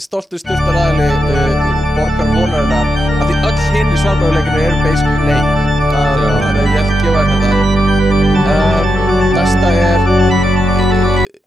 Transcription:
0.46 D1 D2 F#5
0.59 D5
0.72 A5
0.84 D5
0.97 F#5
1.09 A4
1.22 A2 D5
1.35 F#5
1.47 D4 D5
1.60 A4
1.72 A5
1.85 D5
1.97 F#5
2.09 A4
2.20 A2 D5
2.33 F#5
2.46 D1 D2 G5
2.57 D5
2.70 A#5
2.83 D5
2.96 G5
3.08 A#4
3.20 D3 D5
3.32 G5
3.46 D4 D5
3.58 A#4
3.70 A#5
3.83 D5
3.95 G5
4.06 A#4
4.19 D3 D5
4.32 G5
4.45 D1 D2 F#5
4.57 D5
4.69 A5
4.81 D5
4.93 F#5
5.05 A4
5.18 A2 D5
5.30 F#5
5.42 D4 D5
5.55 A4
5.67 A5
5.80 D5
5.92 F#5
6.04 A4
6.17 A2 D5
6.28 F#5
6.41 G1 G2 G5
6.54 D5
6.66 B5
6.78 D5
6.90 G5
7.03 B4
7.14 D3 D5
7.27 G5
7.39 D4 D5
7.51 B4
7.63 B5
7.76 D5
7.87 G5
7.99 B4
8.11 D3 D5
8.23 G5
8.35 F#1 F#2 A5
8.47 D5
8.60 A5
8.72 D5
8.83 A5
8.96 A4
9.08 F#3 D5
9.21 A5
9.33 F#1 F#2 D5
9.45 A4
9.57 A5
9.69 D5
9.81 A5
9.94 A4
10.06 F#3 D5
10.19 A5
10.31 F#1 F#2 B5
10.43 D5
10.56 A5
10.67 D5
10.79 B5
10.91 A4
11.03 F#3 D5
11.16 B5

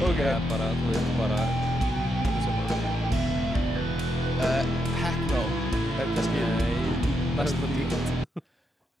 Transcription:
0.06 E1 E2 B2 E3, kick
0.50 ride
0.93 snare, ride
1.37 G5, ride
1.61 snare
1.80 B1 B2 F#3 B3, kick, ride
2.24 A1 A2 E3 A3, kick, snare, ride
2.68 snare, ride
3.11 E1 E2 B2 E3 E5, kick, crash
3.55 E1 E2 B2 E3 D5, kick
3.76 B4
3.99 ride
4.42 E4, snare, ride
4.85 ride
5.29 B1 B2 F#3 B3, kick, ride
5.72 A1 A2 E3 A3, kick, snare, ride
6.16 snare, ride
6.58 E1 E2 B2 E3, kick, ride
6.83 snare
7.02 E1 E2 B2 E3, kick, ride
7.47 ride
7.90 snare, ride

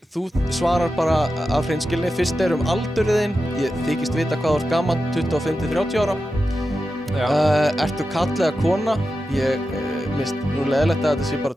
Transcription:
0.34 E1 E2 G3 B3 G4 E5, taiko
0.72 E1 E2 B3 G4 E5
1.09 E1 E2 B3 G4 E5
1.47 E1 E2 B3 G4 E5, taiko
1.85 E1 E2 B3 G4 E5
2.22 E1 E2 B3 G4 E5
2.60 E1 E2 B3 G4 E5
2.97 E1 E2 B3 G4 E5
3.33 E1 E2 G3 B3 G4 E5
3.72 E1 E2 B3 G4 E5
4.09 E1 E2 B3 G4 E5
4.48 E1 E2 B3 G4 E5
4.85 E1 E2 B3 G4 E5
5.22 E1 E2 B3 G4 E5
5.59 E1 E2 B3 G4 E5
5.95 E1 E2 G4 E5
5.99 B3
6.33 G1 G2 G3 B3 G4 D5, taiko
6.70 G1 G2 B3 G4 D5
7.08 G1 G2 B3 G4 D5
7.45 G1 G2 B3 G4 D5
7.82 G1 G2 B3 G4 D5
8.19 G1 G2 B3 G4 D5
8.57 G1 G2 B3 G4 D5
8.95 G1 G2 B3 G4 D5
9.31 G1 G2 G3 B3 G4 D5
9.69 G1 G2 B3 G4 D5
10.07 G1 G2 B3 G4 D5
10.44 G1 G2 B3 G4 D5
10.81 G1 G2 B3 G4 D5
11.18 G1 G2 B3 G4 D5

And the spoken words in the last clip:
þú svarar bara af hreinskilni fyrst er um aldurðin ég þykist vita hvað þú ert gammal 25-30 ára. Uh, ertu kallega kona? Ég uh, mist nú leðilegt að þetta sé bara